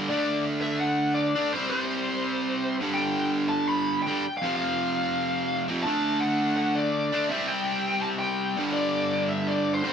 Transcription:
0.09 D3 A3 D4 D5
0.62 E5
0.79 F#5
1.14 D5
1.35 D3 A3 D4
1.52 C3 G3 C5
1.57 C4
1.70 C5
2.80 G2 D3 G3
2.94 G5
3.49 A5
3.67 B5
4.02 G2 G5
4.07 D3 G3
4.37 F5
4.42 F2 C3 F3
4.55 F5
5.68 F2 C3 F3
5.83 D3 A5
5.87 A3 D4
6.20 F#5
6.56 F#5
6.75 D5
7.13 D3 A3 D4
7.29 C3 G3 E5
7.33 C4
7.48 G5
8.02 A5
8.19 G5
8.57 G2 D3 G3
8.73 D5
9.28 E5
9.48 D5
9.74 C5
9.83 G2 D3 G3

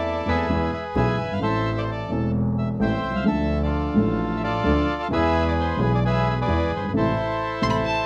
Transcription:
Already playing: E2 E3 A3 C4 E4 A4 D5
0.25 E2 E3 A3 C4 G#4 A4 B4 E5
0.48 E2 E3 G#3 B3 G#4
0.73 E5
0.95 B1 B2 E3 G#3 B3 G#4 B4 E5 G#5
1.18 G1
1.25 F#1
1.31 G1 F5
1.35 G#1
1.40 A1 A2 E3 A3 C4 A4 C5 E5
1.78 D5
1.83 C5
1.92 D5
2.09 E1 E2 E3 A3 C4 A4
2.58 E5
2.79 A1 A2 E3 A3 C4 A4 C5 E5 G5
3.04 C2
3.10 B1
3.15 C2 F5
3.20 C#2
3.24 D2 D3 F3 A3 D4 A4 E5
3.63 F4 A4 D5
3.94 A1 A2 F3 A3 D4 A4
4.37 E5
4.44 F4 A4 D5
4.64 D2 D3 F3 A3 D4 A4
5.02 F5
5.09 E2 E3 G#3 B3 G#4 B4
5.14 E5
5.48 D5
5.60 C5
5.77 B1 B2 E3 G#3 B3
5.81 G#4 B4
5.95 D5
6.05 G#4 B4 E5
6.30 E5
6.41 G#4 B4 D5
6.47 E2 E3 G#3 B3 G#4
6.71 G1
6.76 F#1 C5
6.82 G1
6.88 G#1 B4
6.93 A1 C3 E3 A3 E4 A4
6.98 C5
7.62 A1 C3 E3 A3 C6
7.70 B5
7.85 A5

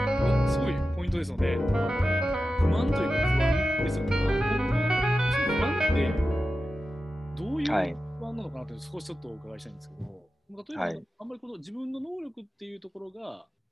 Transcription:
Already playing: G#1
0.07 C#4
0.18 B1 D#3 G#3 C#4 F#4
0.22 B4
0.48 C#2
0.78 D#2
1.07 F#2
1.38 E2 D3 G3 C4 F4 A#4
1.57 D#3 G#3 C#4 F#4 B4
1.68 G#2
1.74 A#3
1.89 B3
1.99 F#2 D#4
2.21 C#4
2.28 D#2
2.33 B3
2.58 E2 D#3 G#3 C#4 F#4
2.62 B4
2.88 G#2
2.92 C#4
3.10 D#4
3.18 B1
3.24 F#4
3.40 E4
3.48 D#2 D#4
3.78 G#1 D#3 G#3 C#4 F#4 B4
4.08 F#1 A#4
4.28 G4
4.38 G#1 G#4
4.58 B3
4.68 A#1 D#4
4.90 F#4
4.98 B1
5.03 G#4
5.19 B4
5.28 D#2
5.33 C#5
5.45 D#3 G#3 C#4 F#4 A#4 B4, muted upright bass stroke
5.58 F#2
5.63 G#4
5.80 D#4
5.88 E2 D#3 G#3 C#4 F#4 B4
6.06 D2
6.12 D3
6.17 D2 E4
6.25 F#4
6.31 C#5

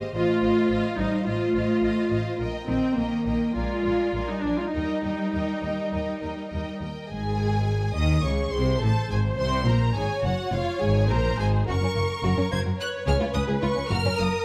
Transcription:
Already playing: C5 D#5 F5
0.14 A1 A3 F4 C5 D#5 F5
0.41 A1 C5 D#5 F5
0.69 A1 C5 D#5 F5
0.98 A1 G3 D#4 C5 D#5 F5
1.25 A1 A3 F4 C5 D#5 F5
1.54 A1 C5 D#5 F5
1.82 A1 C5 D#5 F5
2.10 A1 C5 D#5 F5
2.39 A#1 A#4 D#5 G5
2.68 A#1 D#3 C4 A#4 D#5 G5
2.96 A#1 D#3 A#3 A#4 D#5 G5
3.25 A#1 A#4 D#5 G5
3.55 A#1 G#3 F4 A#4 D5 G#5
3.84 A#1 A#4 D5 G#5
4.13 A#1 A#4 D5 G#5
4.28 G3 D#4
4.42 A#1 F3 D4 A#4 D5 G#5
4.58 G#3 F4
4.72 D#2 G3 D#4 A#4 D#5 G5
5.02 D#2 A#4 D#5 G5
5.32 D#2 A#4 D#5 G5
5.62 D#2 A#4 D#5 G5
5.92 D#2 A#4 D#5 G5
6.20 D#2 A#4 D#5 G5
6.50 D#2 A#4 D#5 G5
6.79 D#2 A#4 D#5 G5
7.09 G#1 G#2 G#4 G#5
7.96 D#2 D#3 D#5 D#6
8.23 C#2 C#3 G#4 C#5 C#6
8.52 C2 C3 C5 C6
8.80 A1 A2 A4 C5 A5
9.09 G#1 G#2 G#4 G#5
9.37 C2 C3 C5 C6
9.66 A#1 A#2 A#4 A#5
9.95 G#1 G#2 G#4 C#5 G#5
10.22 F#1 F#2 F#4 F#5
10.52 F1 F2 F4 C#5 F5
10.80 G#1 G#2 G#4 G#5
11.08 A#1 A#2 A#4 C5 A#5
11.37 G#1 G#2 G#4 G#5
11.66 F#1 F#2 F#4 A#4 C#6
11.80 F#2 C#4
11.94 F#1 F#2 A#3
12.23 F#1 F#2 F#4 A#4
12.36 F#2 C#4
12.51 F#1 F#2 A#3 C5 G#6
12.65 F#2 F#4
12.78 B4 C#5 F#6
13.07 C#2 G#4 F6
13.21 C#2 F4
13.34 C#2 C#4 B4 D#6
13.47 C#2 G#4
13.62 C#2 F4 C#6
13.76 C#2 C#4
13.90 F#1 F#2 F#4 A#4 F6
14.05 F#2 C#4
14.18 F#1 F#2 A#3 D#6

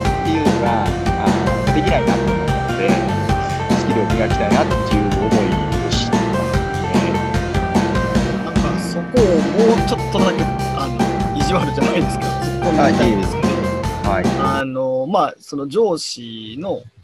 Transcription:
Already playing: F1 F3 G3 A3 C4 G4
0.05 G4, kick, hi-hat pedal, ride
0.25 F1, ride
0.35 A4
0.45 F1, snare, ride
0.66 F1 A4, ride
0.86 F1 F4, kick, ride
1.06 F2 G4, kick, ride
1.26 F1 A4, snare, ride
1.46 A#1 C5, kick, open hi-hat, ride
1.67 C2 D#3 A#3 G4, kick, hi-hat pedal, ride
1.87 C2, kick, ride
1.98 A#4
2.07 C2, snare, ride
2.28 D#2 A#4, kick, ride
2.48 C2 G4, kick, ride
2.68 C3 F4, ride
2.88 C2 G4, snare, ride
3.08 G1 A4, open hi-hat, ride
3.29 F1 F3 A3 G4, kick, hi-hat pedal, ride
3.49 F1, ride
3.60 A4
3.69 F1, snare, ride
3.90 A1 A4, ride
4.10 F1 F4, kick, ride
4.30 F2 G4, kick, ride
4.50 F1 A4, snare, ride
4.70 A1 C5, kick, open hi-hat, ride
4.91 A#1 F3 A#3 D4 G4, kick, hi-hat pedal, ride
5.11 A#1, kick, ride
5.22 A4
5.31 A#1, snare, ride
5.52 D2 A4, kick, ride
5.72 A#1 F4, kick, ride
5.92 A#2 G4, kick, ride
6.13 A#1 A4, snare, ride
6.33 F1 G3 A3 C4 G4 C5, open hi-hat, ride
6.54 G4, kick, hi-hat pedal, ride
6.74 F1, ride
6.84 A4
6.94 F1, snare, ride
7.14 F1 A4, ride
7.34 F1 F4, kick, ride
7.54 F2 G4, kick, ride
7.75 F1 A4, snare, ride
7.95 A#1 C5, kick, open hi-hat, ride
8.15 C2 D#3 A#3 C4, kick, snare, crash
8.56 C2, kick, snare
9.16 C2, kick, snare, crash
9.38 snare
9.58 snare
9.68 snare
9.78 C2 G4, kick, closed hi-hat
9.97 C2 A4, closed hi-hat
10.18 A#4, snare, closed hi-hat
10.39 C2 G4, kick, closed hi-hat
10.59 C2 G4, closed hi-hat
10.79 C2 F4, closed hi-hat
10.99 C2 G4, snare, closed hi-hat
11.20 A#1, kick, closed hi-hat
11.40 C2 G4, kick, closed hi-hat
11.60 C2 A4, closed hi-hat
11.81 A#4, snare, closed hi-hat
12.01 C2 G4, kick, closed hi-hat
12.21 C2 G4, closed hi-hat
12.42 C2 F4, closed hi-hat
12.62 C2 G4, snare
12.73 snare
12.83 G1, snare
12.92 snare
13.02 F1 A4, kick, closed hi-hat
13.23 kick, closed hi-hat
13.33 F1 A#4
13.43 F1 C5, snare, closed hi-hat
13.63 F1 C5, closed hi-hat
13.83 F1 A4, kick, closed hi-hat
14.04 F2 F4, kick, closed hi-hat
14.24 C2 G4, snare, closed hi-hat
14.44 F1 A4, open hi-hat

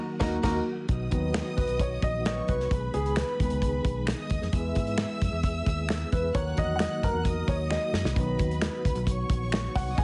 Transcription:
Already playing: D#3 F#3 A#3 F#4
0.20 D#2 A#3 D#4 F#4 A#4 D#5 A#5, kick, snare, crash
0.26 F#4
0.43 D#2 A#3 D#4 F#4 A#4 D#5 A#5, kick, snare, crash
0.49 F#4
0.89 B1 D#3 F#3 B3 F#4 D#5 D#6, kick, closed hi-hat
1.11 D#2 D#3 F#3 B3, kick, closed hi-hat
1.34 finger snap, snare, closed hi-hat
1.57 C#2 B4, kick, closed hi-hat
1.67 B1, closed hi-hat
1.79 C#5, kick, closed hi-hat
2.02 A#1 D#5, kick, closed hi-hat
2.25 D#3 F#3 B3 C#5 D#5 C#6, finger snap, snare, closed hi-hat
2.48 C2 B4, kick, closed hi-hat
2.60 snare
2.71 B1 G#3 G#4 B4 B5, kick, closed hi-hat
2.94 C#2 G#4, closed hi-hat
3.06 closed hi-hat
3.16 B4, finger snap, snare, closed hi-hat
3.39 D#2 D#3 G#3 B3, kick, closed hi-hat
3.50 C#2, closed hi-hat
3.62 kick, closed hi-hat
3.85 B1, kick, closed hi-hat
4.07 D#5 D#6, finger snap, snare, closed hi-hat
4.30 D#2, kick, closed hi-hat
4.42 F2, snare
4.52 E2 E3 G#3 B3 E4 E5 E6, kick, closed hi-hat
4.75 G#2, kick, closed hi-hat
4.87 closed hi-hat
4.98 finger snap, snare, closed hi-hat
5.21 F#2, kick, closed hi-hat
5.33 E2
5.43 kick, closed hi-hat
5.66 D#2, kick, closed hi-hat
5.89 finger snap, snare, closed hi-hat
6.12 E2 B4, kick, closed hi-hat
6.34 D#2 D#3 F#3 A#3 F#4 C#5 F#5 F#6, kick, closed hi-hat
6.57 E2 D#5, kick, closed hi-hat
6.76 F#5, finger snap
6.80 D#5, snare, closed hi-hat
7.03 F#2 A#4, kick, closed hi-hat
7.14 E2
7.25 D#5 D#6, kick, closed hi-hat
7.48 D#2 C#5, kick, closed hi-hat
7.71 D#5, finger snap, snare
7.93 F#2, snare
8.04 C2, snare
8.15 B1 D#3 F#3 B3 B4 B5, kick, closed hi-hat
8.39 D#2, kick, closed hi-hat
8.51 closed hi-hat
8.62 finger snap, snare, closed hi-hat
8.85 C#2, kick, closed hi-hat
8.95 B1, closed hi-hat
9.07 C#5 C#6, kick, closed hi-hat
9.30 A#1, kick, closed hi-hat
9.52 finger snap, snare, closed hi-hat
9.75 C2 F#5, kick, snare, open hi-hat
9.96 B1 G#3 G#4 D#5 G#5 D#6, kick, closed hi-hat

